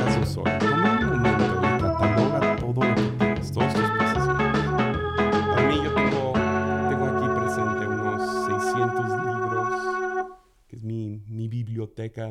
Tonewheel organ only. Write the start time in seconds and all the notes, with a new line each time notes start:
0.64 A4
1.02 F#4
1.41 F#4
1.81 E4
3.77 A4
4.16 F#4
4.39 G#4
4.54 A4
4.67 F#4
4.78 G#4
6.37 F#4